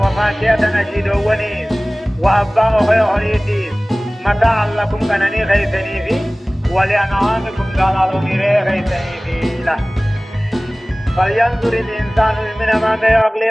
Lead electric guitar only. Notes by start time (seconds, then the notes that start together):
0.04 A4
0.23 D4
0.41 D#4
2.79 G#5
2.98 F#5
3.16 C#5
3.34 B4
3.53 C#5
3.70 B4
3.89 G#4
4.08 F#4
4.26 G#4
4.45 F#4
4.64 E4
5.01 E4
5.19 E4
6.65 B5
7.01 G5
7.19 E5
7.38 D5
7.56 G5
7.74 D5
7.95 B4
8.12 A4
8.30 B4
8.49 F#4
9.42 B5
9.79 C#6
9.99 G#5
10.16 C#6
10.34 B5
10.53 F#5
10.71 B5
10.91 G#5
11.07 E5
11.27 G#5
11.45 F#5
11.63 C#5
11.82 B4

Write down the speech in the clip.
وفاكهة نشيدو ونيس وأباء خيهريتيس متاعا لكم كنني خيسني في ولأنعامكم قالوا نري خيسني في له. فلينظر الإنسان من ما يغلي